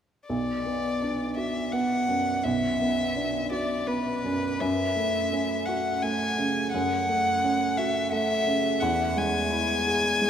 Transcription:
0.29 2.41 B1 soft
0.29 1.34 D5 medium
0.66 1.24 B3 soft
1.02 1.59 D4 soft
1.37 1.95 F#4 soft
1.37 1.74 E5 medium
1.72 2.30 B3 soft
1.72 2.45 F#5 medium
2.08 2.66 F#2 soft
2.44 4.56 B1 soft
2.44 3.51 E5 medium
2.81 3.38 B3 soft
3.16 3.73 D4 soft
3.51 4.09 F#4 soft
3.51 3.89 D5 medium
3.87 4.46 B3 soft
3.87 4.62 B4 medium
4.24 4.59 F#2 soft
4.60 6.68 F#2 medium
4.60 5.67 E5 medium
4.96 5.53 A3 soft
5.33 5.89 C#4 soft
5.66 6.24 F#4 soft
5.66 6.04 F#5 medium
6.02 6.59 A3 soft
6.02 6.72 G#5 medium
6.38 6.94 C#3 soft
6.73 8.78 F#2 medium
6.73 7.79 F#5 medium
7.09 7.64 A3 soft
7.44 7.99 C#4 soft
7.77 8.34 F#4 soft
7.77 8.11 E5 medium
8.12 8.67 A3 soft
8.12 8.82 E5 medium
8.47 8.81 C#3 soft
8.80 10.30 E2 medium
8.80 9.19 F#5 medium
9.17 9.72 G#3 soft
9.17 10.30 G#5 medium
9.51 10.07 E4 soft
9.87 10.30 G#4 soft
10.21 10.30 G#3 soft

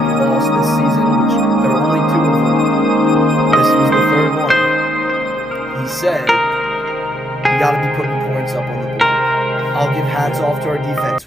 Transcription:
0.00 11.18 D#3 medium
0.00 4.32 G#3 medium
0.00 4.40 G#3 medium
0.00 5.62 A#3 medium
0.00 4.31 C#4 medium
0.00 4.40 G4 medium
0.00 4.34 D#6 medium
0.82 11.18 C5 medium
3.53 3.90 D#5 loud
3.92 5.54 C5 medium
4.50 6.71 C5 medium
4.78 11.18 C3 medium
5.21 11.18 G#3 medium
5.51 5.91 A#4 medium
5.51 11.18 G5 medium
5.91 6.27 C5 medium
6.28 8.47 A#4 medium
6.28 7.02 D#5 medium
7.45 9.64 G#4 soft
7.45 9.05 G5 medium
9.01 11.18 A#4 soft
9.01 10.13 C5 medium
10.98 11.18 D#5 loud

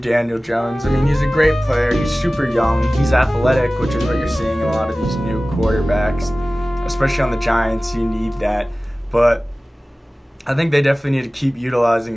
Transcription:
0.57 0.87 G4 medium
0.83 1.29 F1 medium
0.83 1.00 F3 medium
0.83 1.00 A#3 medium
0.83 1.01 D#4 soft
0.83 1.01 G#4 soft
0.83 1.05 G#4 medium
0.83 1.01 C5 medium
0.83 open hi-hat soft
1.04 1.16 A#4 medium
1.14 1.44 C5 medium
1.14 closed hi-hat soft
1.32 1.43 F#1 medium
1.32 open hi-hat soft
1.43 1.88 G#1 medium
1.43 1.66 D#5 medium
1.43 open hi-hat soft
1.64 1.93 D5 medium
1.73 cross-stick medium
1.73 closed hi-hat soft
1.91 2.03 G1 medium
1.91 2.02 D#3 medium
1.91 2.02 G#3 medium
1.91 2.03 D4 medium
1.91 2.03 G4 medium
1.91 2.03 A#4 medium
1.91 2.57 D5 medium
1.91 snare medium
1.91 ride medium
2.03 2.31 F1 medium
2.33 2.61 E1 medium
2.33 closed hi-hat soft
2.51 2.95 C5 medium
2.51 open hi-hat soft
2.63 3.20 C2 medium
2.63 open hi-hat soft
2.81 snare soft
2.93 3.10 F3 medium
2.93 3.10 A#3 soft
2.93 3.10 D#4 soft
2.93 3.23 G4 medium
2.93 3.11 G#4 soft
2.93 3.11 C5 medium
2.93 cross-stick medium
2.93 snare soft
2.93 closed hi-hat soft
3.11 kick soft
3.23 3.80 G#1 medium
3.23 open hi-hat soft
3.27 3.46 G#4 medium
3.42 3.52 D#3 medium
3.42 3.52 G#3 medium
3.42 3.52 C#4 medium
3.42 3.53 F#4 medium
3.42 3.58 A#4 medium
3.42 3.53 B4 medium
3.52 closed hi-hat soft
3.56 3.85 B4 medium
3.71 open hi-hat soft
3.82 4.20 B1 medium
3.82 3.99 E3 soft
3.82 3.99 A3 soft
3.82 3.99 D4 soft
3.82 3.99 G4 soft
3.82 4.00 C5 medium
3.82 snare soft
3.82 open hi-hat soft
3.87 4.07 C#5 medium
4.00 4.27 D#3 soft
4.00 4.27 G#3 soft
4.00 4.27 C#4 soft
4.00 4.28 F#4 soft
4.00 4.28 B4 medium
4.00 snare medium
4.00 ride medium
4.05 4.37 D#5 medium
4.23 4.32 C#2 medium
4.31 4.42 D#2 medium
4.31 snare soft
4.31 open hi-hat soft
4.35 4.96 C#5 medium
4.42 5.00 D#2 medium
4.42 open hi-hat soft
4.61 4.72 D#3 soft
4.61 4.72 G#3 soft
4.61 4.72 C#4 medium
4.61 4.73 F#4 soft
4.61 4.72 B4 medium
4.72 closed hi-hat soft
4.92 5.53 B4 medium
4.92 open hi-hat soft
5.01 5.60 B1 medium
5.01 5.47 C#3 medium
5.01 5.47 F#3 medium
5.01 5.47 B3 medium
5.01 5.48 F4 medium
5.01 5.48 B4 medium
5.01 open hi-hat soft
5.51 9.49 F2 medium
5.51 high tom medium
5.57 9.51 F3 medium
5.63 9.50 F1 medium
5.63 9.54 G#3 medium
5.63 8.81 F4 medium
5.63 kick soft
5.63 crash soft
5.67 9.56 A#3 medium
5.72 9.59 D#4 medium
5.77 9.61 G4 medium

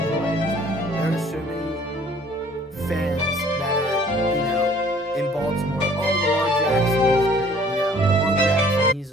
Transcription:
0.00 1.32 A1 medium
0.00 0.12 C#3 medium
0.00 0.41 C#4 medium
0.00 0.41 E4 medium
0.00 0.12 A4 medium
0.00 0.12 C#5 loud
0.12 0.23 D3 medium
0.12 0.23 A#4 medium
0.12 0.16 D5 medium
0.22 0.45 E3 medium
0.22 0.31 C#5 medium
0.22 0.44 E5 loud
0.43 0.55 G3 medium
0.43 0.90 D4 medium
0.43 0.90 F4 medium
0.43 0.56 E5 medium
0.43 0.55 G5 medium
0.55 0.67 A3 medium
0.55 0.67 F5 medium
0.55 0.67 A5 medium
0.66 0.78 G3 medium
0.66 0.78 E5 medium
0.66 0.78 G5 medium
0.77 0.89 F3 medium
0.77 0.90 D5 medium
0.77 0.90 F5 medium
0.88 1.12 E3 medium
0.88 1.36 C#4 medium
0.88 1.35 G4 medium
0.88 1.12 C#5 medium
0.88 1.12 E5 medium
1.11 1.36 C#3 medium
1.11 1.34 A4 medium
1.11 1.19 C#5 medium
1.34 2.51 D2 medium
1.34 2.26 D3 medium
1.34 1.76 D4 medium
1.34 1.77 F4 medium
1.34 2.26 A4 medium
1.34 2.26 D5 medium
1.82 1.93 D4 medium
1.95 2.06 E4 medium
2.05 2.13 F4 medium
2.28 2.40 A4 medium
2.42 2.52 A#4 medium
2.51 2.59 A4 medium
2.74 3.11 F1 medium
2.74 3.11 F2 medium
2.74 3.16 C5 medium
3.18 4.07 D5 loud
3.18 3.27 D5 loud
3.18 3.39 D6 loud
3.41 3.63 C5 medium
3.41 3.63 C6 loud
3.63 3.85 A4 loud
3.63 3.85 A5 loud
3.85 4.08 G4 medium
3.85 4.07 G5 loud
4.07 4.44 A1 medium
4.07 4.44 A2 medium
4.07 5.14 F4 medium
4.07 5.35 C5 loud
4.07 5.16 F5 loud
5.37 5.74 G1 loud
5.37 5.74 G2 loud
5.37 5.81 A#4 loud
5.81 5.89 D5 loud
5.81 6.67 D5 loud
5.81 5.89 D6 loud
6.02 6.10 C5 loud
6.02 6.24 C6 loud
6.24 6.46 A#4 loud
6.24 6.47 A#5 loud
6.46 6.68 A4 loud
6.46 6.67 A5 loud
6.67 7.04 A#1 loud
6.67 7.04 A#2 loud
6.67 7.72 G4 loud
6.67 7.11 C5 loud
6.67 7.73 G5 loud
7.12 7.54 A#4 loud
7.54 7.96 D5 loud
7.95 8.31 G1 loud
7.95 8.31 G2 loud
7.95 8.38 E5 loud
8.37 8.80 C5 loud
8.37 8.57 E5 loud
8.37 8.45 E6 loud
8.58 8.80 D5 loud
8.58 8.66 D6 loud
8.79 8.93 A#4 loud
8.79 8.93 C5 loud
8.79 8.93 C6 loud

